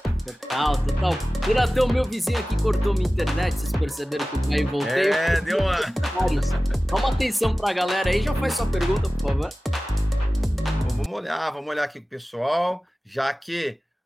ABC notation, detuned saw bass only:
X:1
M:4/4
L:1/16
Q:"Swing 16ths" 1/4=130
K:Ab
V:1 name="Detuned saw bass" clef=bass
E,,, z4 E,,,3 E,, z E,,,4 E,,,2 | A,,, z4 A,,,6 A,,,4- A,,, | C,, z4 C,,3 z4 z B,,, z2 | F,,, z4 F,,,6 F,,,3 z2 |
E,,, z4 E,,,3 E,, z E,,,4 E,,,2 | A,,, z4 A,,,6 A,,,4- A,,, |]